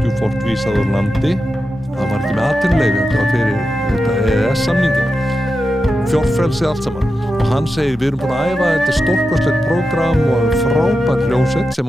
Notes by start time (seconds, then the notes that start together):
Already playing: C2 C3 C5
0.05 C4
0.11 C4
0.19 C4
0.26 C4
0.32 C4
0.38 C4, darbuka ka
0.47 C4
0.54 C4
0.60 C4
0.69 C4
0.75 C3 C4, darbuka dum
0.84 C4
0.91 C4
0.98 C4
1.06 C4
1.14 C3 C4, darbuka dum
1.21 C4
1.29 C4
1.36 C4
1.45 C4
1.54 C4, darbuka tek
1.61 C4
1.68 C4
1.88 D4
1.93 C4 C5, darbuka tek
2.03 darbuka ka
2.14 darbuka tek
2.23 D#5, darbuka ka
2.32 D4 D5, darbuka tek
2.44 darbuka ka
2.53 darbuka tek
2.62 darbuka ka
2.71 C2 C3 D#4 F5, darbuka dum
2.77 D#5
3.10 C3 D4 D5, darbuka dum
3.42 D5
3.51 C4 C5, darbuka ka
3.89 C3 A#3 C5, darbuka dum
3.94 C4 A#4
4.03 A#3
4.27 C3 C4 C5, darbuka dum
4.35 C4
4.43 C4
4.51 C4
4.56 C4
4.65 C4 D5, darbuka tek
4.72 C4
4.81 C4
4.88 C4
4.95 A#3 C4
5.04 C4, darbuka tek
5.08 D5
5.12 C5
5.48 A#4
5.84 C3 G#3, darbuka dum
5.88 G#4
6.05 A#3 A#4
6.23 C3, darbuka dum
6.46 G4
6.53 G#4
6.60 G4, darbuka ka
6.67 G#4
6.77 G4
6.85 G#4
6.93 G4
7.01 C3 G#4, darbuka dum
7.11 G4
7.18 G#4
7.23 G3 G#4
7.30 G4
7.40 C3, darbuka dum
7.80 darbuka tek
8.18 C4 D5, darbuka tek
8.24 C5
8.57 D4 D5, darbuka ka
8.95 C2 C3 D#4 D#5, darbuka dum
9.29 D#5
9.35 C3 D5, darbuka dum
9.73 C4 C5, darbuka ka
10.13 C3 A#3 A#4, darbuka dum
10.52 C3, darbuka dum
10.91 darbuka tek
11.22 D4
11.30 C4 D5, darbuka tek
11.35 C5